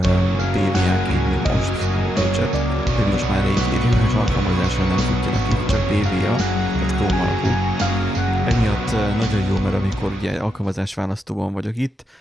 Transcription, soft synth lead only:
\new Staff \with { instrumentName = "Soft synth lead" } { \time 4/4 \key fis \major \tempo 4 = 85 cis''8 eis''8 fis''4 dis''4 cis''8 d''8~ | d''4. r2 r8 | cis''8 eis''8 fis''4 gis''4 eis''8 fis''8~ | fis''2. r4 | }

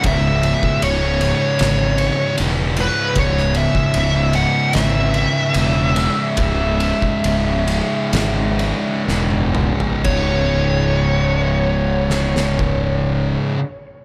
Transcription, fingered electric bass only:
\new Staff \with { instrumentName = "Fingered electric bass" } { \clef bass \time 4/4 \key cis \minor \tempo 4 = 71 cis,,4 cis,,4 gis,,4 e,,4 | cis,,4 cis,,4 gis,,4 e,,4 | cis,,4 cis,,4 gis,,4 e,,4 | cis,,1 | }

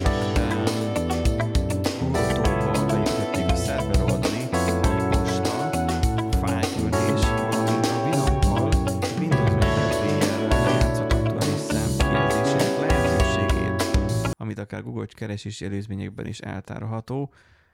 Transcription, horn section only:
\new Staff \with { instrumentName = "Horn section" } { \time 4/4 \key d \major \tempo 4 = 100 <b a' d''>2.~ <b a' d''>8 r8 | <b a' e''>2.~ <b a' e''>8 r8 | <cis' a' fis''>2.~ <cis' a' fis''>8 r8 | <e' cis'' g''>2.~ <e' cis'' g''>8 r8 |
<cis' a' e''>16 r16 <a fis' d''>16 r16 <b g' b'>16 <fis e' a'>16 r16 <b g' b'>16 r16 <a fis' cis''>16 <a fis' d''>16 r4 r16 | r1 | }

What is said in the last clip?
Um, Google Talkba beépítették a szerver oldali hangposta, fájlküldés, valamint a Winampal Windows Media Player-rel lejátszott aktuális szám kijelzésének lehetőségét, amit akár Google keresési előzményekben is eltárolható.